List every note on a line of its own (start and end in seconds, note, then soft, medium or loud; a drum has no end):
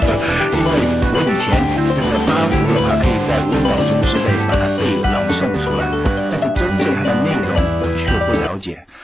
0.00 0.13 G1 loud
0.00 0.50 E3 medium
0.00 1.52 E3 medium
0.00 0.52 G3 medium
0.00 0.28 G3 loud
0.00 0.26 B3 loud
0.00 0.25 E4 medium
0.00 0.28 D5 loud
0.00 kick loud
0.00 ride loud
0.25 0.39 E1 loud
0.25 0.51 G3 medium
0.25 0.52 B3 medium
0.25 0.53 E4 medium
0.25 0.40 B4 medium
0.25 ride medium
0.29 1.78 D4 medium
0.40 0.54 G4 medium
0.51 0.75 D2 medium
0.51 0.79 E3 medium
0.51 0.78 G3 medium
0.51 2.03 G3 medium
0.51 0.76 B3 medium
0.51 0.76 E4 medium
0.51 0.65 A4 medium
0.51 ride medium
0.66 0.78 B4 medium
0.76 1.00 E2 medium
0.76 1.50 B2 medium
0.76 1.51 E3 medium
0.76 1.29 G3 medium
0.76 1.27 B3 medium
0.76 1.25 E4 medium
0.76 1.02 D5 medium
0.76 snare loud
0.76 ride loud
1.02 1.49 F#4 medium
1.02 1.14 B4 medium
1.02 kick medium
1.02 ride medium
1.15 1.28 B4 medium
1.26 1.52 G3 medium
1.26 1.51 B3 medium
1.26 1.54 E4 medium
1.26 1.40 G4 medium
1.26 1.50 A4 medium
1.26 ride medium
1.40 1.53 A4 medium
1.51 1.75 D2 loud
1.51 2.02 D3 medium
1.51 3.00 D3 medium
1.51 1.80 A3 loud
1.51 1.78 C4 loud
1.51 1.76 F#4 loud
1.51 1.77 G4 medium
1.51 kick loud
1.51 ride loud
1.77 2.00 D2 medium
1.77 2.04 A3 medium
1.77 3.00 C4 medium
1.77 2.05 C4 medium
1.77 1.90 E4 medium
1.77 2.05 F#4 medium
1.77 ride medium
1.90 2.01 C5 medium
2.02 2.28 D2 loud
2.02 2.30 D3 medium
2.02 3.53 G3 medium
2.02 2.29 A3 medium
2.02 2.28 C4 medium
2.02 2.14 B4 medium
2.02 ride medium
2.06 2.26 F#4 medium
2.14 2.26 A4 medium
2.26 2.51 G2 loud
2.26 3.00 A2 medium
2.26 2.79 C4 medium
2.26 2.77 F#4 medium
2.26 2.52 B4 medium
2.26 snare loud
2.26 ride loud
2.30 3.02 D3 medium
2.30 2.80 A3 medium
2.52 2.75 D3 medium
2.52 3.00 E4 medium
2.52 2.64 G4 medium
2.52 kick medium
2.52 ride medium
2.64 2.77 A4 medium
2.76 3.01 D2 loud
2.76 3.05 C4 medium
2.76 3.05 F#4 medium
2.76 2.90 B4 medium
2.76 ride medium
2.82 3.03 A3 medium
2.90 3.02 E5 medium
3.02 3.15 G2 loud
3.02 3.52 D3 medium
3.02 4.52 D3 medium
3.02 3.30 A3 medium
3.02 3.29 C4 loud
3.02 3.28 C5 loud
3.02 kick loud
3.02 ride loud
3.07 3.27 F#4 loud
3.28 3.40 D2 loud
3.28 4.52 C4 medium
3.28 3.55 C4 medium
3.28 3.56 F#4 medium
3.28 3.41 B4 medium
3.28 ride medium
3.32 3.53 A3 medium
3.41 3.52 G4 medium
3.52 3.76 C2 medium
3.52 3.80 D3 medium
3.52 4.51 G3 medium
3.52 3.79 A3 medium
3.52 3.78 C4 medium
3.52 3.65 A4 medium
3.52 ride medium
3.57 3.76 F#4 medium
3.65 3.78 B4 medium
3.77 4.51 A2 medium
3.77 4.02 D3 medium
3.77 4.54 D3 medium
3.77 4.31 A3 medium
3.77 4.30 C4 medium
3.77 4.28 F#4 medium
3.77 4.02 D5 medium
3.77 snare medium
4.03 4.16 D4 medium
4.03 4.14 C5 medium
4.03 kick medium
4.15 4.52 E4 medium
4.15 4.28 C5 medium
4.15 snare medium
4.27 4.53 F#4 medium
4.27 4.40 G4 medium
4.27 5.04 G4 medium
4.27 floor tom loud
4.31 4.54 A3 medium
4.31 4.54 C4 medium
4.40 4.54 A4 medium
4.51 6.03 G2 medium
4.51 4.77 G2 loud
4.51 5.28 F#4 medium
4.51 4.78 D5 medium
4.51 kick loud
4.51 crash medium
4.78 4.91 G2 medium
4.78 5.04 B4 medium
4.78 closed hi-hat medium
4.92 5.32 G2 medium
5.03 6.08 G3 medium
5.03 6.57 B4 medium
5.03 5.15 F#5 medium
5.03 kick medium
5.03 closed hi-hat medium
5.15 5.29 D5 medium
5.29 5.42 F#2 medium
5.29 5.79 F#4 medium
5.29 5.42 A4 medium
5.29 snare loud
5.29 closed hi-hat medium
5.42 5.54 B4 medium
5.54 6.06 D2 medium
5.54 6.02 D3 medium
5.54 7.06 B3 medium
5.54 5.67 G4 medium
5.54 closed hi-hat medium
5.67 5.80 B4 medium
5.80 5.93 F#4 medium
5.80 6.03 F#4 medium
5.80 closed hi-hat medium
5.93 6.05 A4 medium
6.04 7.56 G2 medium
6.04 6.28 G2 medium
6.04 6.80 F#4 medium
6.04 6.17 B4 medium
6.04 kick loud
6.04 closed hi-hat medium
6.17 6.30 D5 medium
6.30 6.42 B4 medium
6.30 closed hi-hat medium
6.42 6.55 E5 medium
6.55 8.07 G3 medium
6.55 8.08 B4 medium
6.55 6.80 D5 medium
6.55 kick medium
6.55 closed hi-hat medium
6.68 6.80 F#2 medium
6.80 7.04 G2 medium
6.80 7.32 F#4 medium
6.80 6.92 G4 medium
6.80 snare loud
6.80 closed hi-hat medium
6.92 7.06 B4 medium
7.05 7.29 G2 medium
7.05 7.54 D3 medium
7.05 8.47 B3 medium
7.05 7.31 D5 medium
7.05 closed hi-hat medium
7.31 7.54 F#4 medium
7.31 7.43 G4 medium
7.31 closed hi-hat medium
7.43 7.55 G2 medium
7.43 7.56 B4 medium
7.56 7.80 E2 loud
7.56 8.47 E3 medium
7.56 8.35 E4 medium
7.56 7.82 D5 medium
7.56 kick loud
7.56 closed hi-hat medium
7.82 7.94 E2 medium
7.82 8.07 B4 medium
7.82 closed hi-hat medium
7.95 8.34 E2 medium
8.07 8.47 G3 medium
8.07 8.47 G4 medium
8.07 8.20 F#5 medium
8.07 kick medium
8.07 closed hi-hat medium
8.21 8.33 D5 medium
8.33 8.45 D2 medium
8.33 8.47 E4 medium
8.33 8.45 A4 medium
8.33 snare loud
8.33 closed hi-hat medium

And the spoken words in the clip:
因为我以前这个八福的话，可以在五秒钟之内把它背朗诵出来。但是真正它的内容我却不了解。